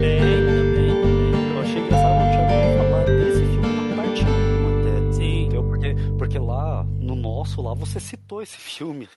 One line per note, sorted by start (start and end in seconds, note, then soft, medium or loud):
0.00 0.72 G1 medium
0.00 0.18 G3 medium
0.00 0.18 A#3 soft
0.00 0.19 D4 medium
0.00 0.18 A4 medium
0.00 0.20 A#4 medium
0.17 0.32 G2 medium
0.17 0.33 D3 medium
0.17 0.33 G3 medium
0.17 0.32 A#3 medium
0.17 0.32 D4 medium
0.17 0.30 A4 medium
0.22 1.32 G4 medium
0.31 0.44 G3 soft
0.31 0.46 A#3 soft
0.31 0.46 D4 soft
0.31 0.47 A4 soft
0.46 0.89 G3 medium
0.46 0.88 A#3 medium
0.46 0.87 D4 medium
0.46 0.87 A4 medium
0.76 0.89 G1 medium
0.88 1.01 G3 soft
0.88 1.02 A#3 soft
0.88 1.03 D4 soft
0.88 1.04 A4 medium
1.02 1.31 G1 medium
1.02 1.32 G3 medium
1.02 1.32 A#3 medium
1.02 1.33 D4 medium
1.02 1.34 A4 medium
1.32 1.62 G2 medium
1.32 1.62 D3 medium
1.32 1.61 G3 medium
1.32 1.62 A#3 medium
1.32 1.62 D4 medium
1.32 1.63 A4 medium
1.62 1.76 G3 medium
1.62 1.76 A#3 medium
1.62 1.76 D4 medium
1.62 1.75 A4 medium
1.76 1.89 G3 soft
1.76 1.90 A#3 soft
1.76 1.91 D4 soft
1.76 1.91 A4 soft
1.90 3.02 G1 medium
1.90 2.19 G2 medium
1.90 2.19 D3 medium
1.90 2.16 G3 medium
1.90 2.17 A#3 medium
1.90 2.19 D4 medium
1.90 2.19 A4 medium
1.90 2.48 F5 medium
2.17 2.47 G3 soft
2.17 2.48 A#3 soft
2.17 2.48 D4 medium
2.17 2.49 A4 medium
2.47 2.62 G2 medium
2.47 2.62 D3 medium
2.47 2.63 G3 medium
2.47 2.63 A#3 medium
2.47 2.62 D4 medium
2.47 2.61 A4 medium
2.47 2.62 D5 medium
2.62 2.75 G3 soft
2.62 2.76 A#3 soft
2.62 2.76 D4 soft
2.62 2.77 A4 soft
2.62 3.05 C5 medium
2.76 3.19 G3 soft
2.76 3.20 A#3 medium
2.76 3.20 D4 medium
2.76 3.18 A4 medium
3.06 3.19 G1 medium
3.06 3.34 G4 medium
3.20 3.32 G3 soft
3.20 3.33 A#3 soft
3.20 3.34 D4 soft
3.20 3.34 A4 soft
3.33 3.61 G1 medium
3.33 3.62 G3 soft
3.33 3.62 A#3 soft
3.33 3.62 D4 medium
3.33 3.63 A4 medium
3.62 3.91 G2 medium
3.62 3.91 D3 medium
3.62 3.89 G3 medium
3.62 3.90 A#3 medium
3.62 3.90 D4 medium
3.62 3.91 A4 medium
3.90 4.05 G3 medium
3.90 4.05 A#3 medium
3.90 4.03 D4 medium
3.90 4.02 A4 medium
4.04 4.20 G3 soft
4.04 4.20 A#3 soft
4.04 4.20 D4 soft
4.04 4.19 A4 soft
4.16 7.98 G2 medium
4.16 8.00 D3 medium
4.20 7.96 G1 medium
4.20 8.01 G3 medium
4.20 8.02 A#3 medium
4.26 8.03 D4 medium
4.26 8.04 A4 medium